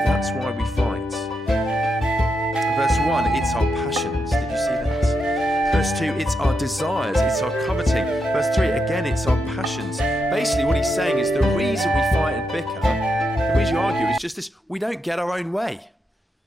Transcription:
Already playing: pan flute D5, quena G5
0.06 nylon-string guitar G2, charango G4 B4 D5 G5 B5, bombo low
0.41 charango B4 D5 G5 B5
0.59 charango B4 D5 B5, bombo low
0.77 nylon-string guitar D4 G4 B4, charango B4 D5 G5 B5, bombo low
1.12 charango B4 D5 G5 B5
1.30 charango B4 D5 B5
1.47 nylon-string guitar A2, charango E4 A4 C5 E5 A5, pan flute C5, quena E5, bombo low
1.65 pan flute D5, quena G5
1.83 charango E4 A4 E5 A5
2.01 charango E4 A4 A5, pan flute E5, quena A5, bombo low
2.18 charango E4 A4 E5 A5, nylon-string guitar E4 A4 C5, bombo low
2.53 charango E4 A4 E5 A5, pan flute E5, quena G#5
2.72 charango E4 A4 A5
2.89 nylon-string guitar E2, charango E4 G#4 B4 E5 G#5, bombo low
3.24 charango E4 B4 E5 G#5, bombo low
3.41 charango E4 B4 G#5, bombo low
3.60 charango E4 B4 E5 G#5, nylon-string guitar E4 G#4 B4, bombo low
3.95 charango E4 B4 E5 G#5, bombo rim
4.13 charango E4 B4 G#5, bombo low
4.31 nylon-string guitar D3, charango A4 D5 F5, pan flute D5, quena F5, bombo low
4.49 pan flute C5, quena E5
4.66 charango A4 D5 F5
4.84 pan flute A4, quena D5, charango D5 F5, bombo low
5.01 nylon-string guitar D4 F4 A4, charango A4 D5 F5, bombo low
5.21 pan flute D5, quena F5
5.36 charango A4 D5 F5, pan flute D5, quena G5
5.55 charango D5 F5
5.72 nylon-string guitar G2, charango G4 B4 D5 G5 B5, bombo low
6.08 charango B4 D5 G5 B5
6.26 charango B4 D5 B5, bombo low
6.43 nylon-string guitar D4 G4 B4, charango B4 D5 G5 B5, bombo low
6.78 charango B4 D5 G5 B5
6.96 charango B4 D5 B5
7.14 nylon-string guitar A2, charango E4 A4 C5 E5 A5, quena E5, bombo low
7.19 pan flute C5
7.35 pan flute A4, quena D5
7.49 charango E4 A4 E5 A5, pan flute G4, quena C5
7.67 charango E4 A4 A5, pan flute A4, quena D5, bombo low
7.86 nylon-string guitar C4 E4 A4, charango E4 A4 E5 A5, pan flute C5, quena E5, bombo low
8.04 pan flute A4, quena D5
8.20 charango E4 A4 E5 A5, pan flute C5, quena E5
8.39 charango E4 A4 A5
8.57 nylon-string guitar A2, charango E4 A4 C5 E5 A5, bombo low
8.92 charango E4 A4 E5 A5
9.10 charango E4 A4 A5, bombo low
9.27 nylon-string guitar C4 E4 A4 E5, charango E4 A4 E5 A5, bombo low
9.47 nylon-string guitar C5
9.63 charango E4 A4 E5 A5, bombo rim
9.81 charango E4 A4 A5
9.97 nylon-string guitar D3, charango A4 D5 F5, pan flute D5, quena F5, bombo low
10.33 charango A4 D5 F5, pan flute A4, quena E5
10.52 charango D5 F5, bombo low
10.68 nylon-string guitar D4 F4, charango A4 D5, bombo low
10.72 nylon-string guitar A4
11.05 pan flute G4, charango A4 D5 F5, quena D5
11.24 charango D5 F5
11.41 nylon-string guitar G2, charango G4 B4 D5 G5 B5, bombo low
11.76 charango B4 D5 G5 B5, pan flute D5, quena G5
11.94 charango B4 D5 B5, bombo low
12.11 nylon-string guitar D4 G4 B4, charango B4 D5 G5 B5, bombo low
12.49 charango B4 D5 G5 B5
12.67 charango B4 D5 B5
12.82 nylon-string guitar A2, charango E4 A4 C5 E5 A5, pan flute E5, quena A5, bombo low
13.02 pan flute D5, quena G5
13.20 charango E4 A4 E5 A5
13.30 pan flute D5, quena G5
13.36 charango E4 A4 A5, pan flute C5, quena E5, bombo low
13.54 nylon-string guitar C4 E4 A4, charango E4 A4 E5 A5, bombo low
13.72 pan flute D5, quena G5
13.89 charango E4 A4 E5 A5, pan flute E5, quena G#5
14.08 charango E4 A4 A5

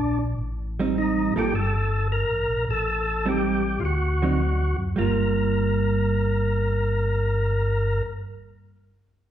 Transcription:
Already playing: tonewheel organ A#1 D4
0.38 tonewheel organ A1
0.79 hollow-body jazz guitar G3 C4 D#4
0.98 tonewheel organ D#4
1.36 tonewheel organ A1 G4, hollow-body jazz guitar G3 A#3 F4 A4
1.53 tonewheel organ G1 A4
2.12 tonewheel organ A#4
2.30 tonewheel organ A1
2.49 tonewheel organ A#1
2.69 tonewheel organ A1 A4
3.26 hollow-body jazz guitar G3 C4 D#4, tonewheel organ G4
3.80 tonewheel organ D2 F4
3.85 tonewheel organ F#4
4.22 hollow-body jazz guitar D3 F#3 C4 D#4
4.78 tonewheel organ F#2
4.96 tonewheel organ G1 A#4, hollow-body jazz guitar G3 A#3 F4

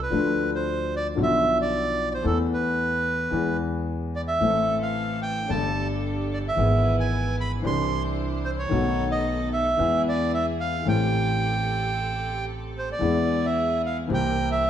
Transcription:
0.03 bandoneon B4
0.10 upright bass D2, grand piano D2 D3 F3 A3 F4
0.55 bandoneon C5
0.96 bandoneon D5
1.15 grand piano B1 B2 D3 F3 B3, upright bass B1
1.19 grand piano F4, bandoneon E5
1.61 bandoneon D5
2.11 bandoneon C5 D5
2.22 grand piano E2 E3 A3 B3, upright bass E2
2.26 grand piano A4, bandoneon A4
2.54 bandoneon B4
3.31 upright bass E2, grand piano E2 E3 G#3 B3
3.35 grand piano G#4
4.15 bandoneon D5
4.28 bandoneon E5
4.40 upright bass A1, grand piano A1 A2 E3 A3 C4, string section E3 C4 A4
4.45 grand piano A4
4.83 bandoneon F5
5.22 bandoneon G5
5.48 upright bass G1, grand piano G1 G2 G3 A3 D4, string section D4 G4 A4, bandoneon A5
5.52 grand piano A4
6.33 bandoneon D5
6.48 bandoneon E5
6.55 upright bass G#1, grand piano G#1 G#2 E3 G#3 B3 G#4, string section E4 G#4 B4
7.00 bandoneon G#5
7.41 bandoneon B5
7.62 grand piano C2 C3 E3 C4 D4, upright bass C2, string section D4 E4 C5
7.66 grand piano G4, bandoneon C6
8.45 bandoneon C5
8.59 bandoneon C#5
8.69 grand piano B1 B2 D#3 A3 B3 F#4, upright bass B1, string section B3 D#4 A4
9.11 bandoneon D#5
9.53 bandoneon E5
9.77 grand piano E2 E3 G#3 B3 G#4, upright bass E2, string section B3 E4 G#4
10.09 bandoneon D5
10.34 bandoneon E5
10.61 bandoneon F5
10.85 upright bass A1, grand piano A1 A2 E3 A3 C4, string section C4 G4 A4, bandoneon G5
10.89 grand piano G4
12.78 bandoneon C5
12.92 bandoneon D5
12.99 grand piano E2 E3 G#3 B3, upright bass E2, string section E4 G#4
13.03 grand piano G#4
13.45 bandoneon E5
13.86 bandoneon F5
14.07 grand piano C2 C3 E3 A#3 C4, upright bass C2, string section C4 E4 A#4
14.11 grand piano G4, bandoneon G5
14.51 bandoneon E5

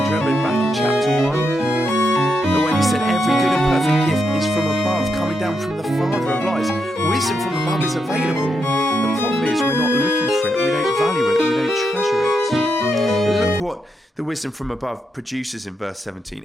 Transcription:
Already playing: cello G#2, violin D#5 B5
0.08 viola D#4
0.20 cello C#3, viola E4, violin C#5 A5
0.49 cello A2, viola F#4, violin D#5
0.62 violin E5
0.76 cello B2, viola G#4, violin D#5 G#5
1.04 cello C#3, violin F#5
1.18 violin E5
1.32 cello D#3, viola F#4, violin B4 D#5
1.47 viola E4
1.60 cello B2, viola D#4, violin G#5
1.75 viola E4
1.88 cello A2, viola F#4, violin C#5 C#6
2.15 cello C#3, violin A5
2.44 cello F#2, viola D#4, violin D#5 B5
2.71 cello G#2, viola C#4, violin F#5 C#6
2.85 viola B3
2.99 cello A2, viola A3, violin C#6
3.27 cello B2, viola C#4
3.55 cello C#3, viola F#4, violin A5
3.83 cello D#3, viola D#4, violin B5
4.11 cello G#2, viola C4, violin D#5 C6
4.27 viola C#4
4.41 viola D#4
4.55 viola E4
4.70 viola D#4
4.84 viola C#4
4.99 viola C4
5.13 viola C#4
5.28 viola D#4
5.42 viola E4
5.56 viola F#4
5.70 viola G#4
5.83 cello C#3, viola E4, violin G#4
5.97 violin A4
6.12 cello B2, violin B4 G#5
6.26 violin C#5 F#5
6.40 cello A2, viola C#4, violin E5
6.55 viola D#4
6.68 cello G#2, viola E4, violin G#5
6.83 viola F#4
6.96 cello G2, viola F4, violin A#4 C#6
7.10 violin G#4
7.23 cello A#2, violin G4 A#5
7.38 violin F#4
7.52 cello D#3, viola D#4, violin C6
7.67 violin C#6
7.80 cello C3, violin D#6
8.07 cello E3, viola C4, violin G#4 G#5
8.35 cello D#3, violin A4 C6
8.63 cello C#3, viola C#4, violin G#4 C#6
8.90 cello A2, violin F#4
9.04 violin E4
9.18 viola B3, violin G#4 D#6
9.32 violin E6
9.45 viola D#4, violin F#6
9.59 viola C#4, violin G#6
9.73 viola B3, violin B4
10.00 viola D#4
10.28 viola G#4, violin C5 F6
10.42 violin D#6
10.56 viola F4, violin D6
10.70 violin C#6
10.83 viola G4, violin A#4
10.97 viola G#4
11.11 viola A#4
11.39 viola D#4, violin D#6
11.68 viola G4, violin E6
11.95 viola G#4, violin B4 D#6
12.23 violin C#6
12.38 violin B5
12.52 cello B2, viola D#4, violin D#5 B5
12.66 viola E4
12.80 cello A#2, viola F#4, violin D#5
12.94 viola G#4, violin C#5
13.08 cello G#2, violin B4
13.36 cello F#2, violin D#5

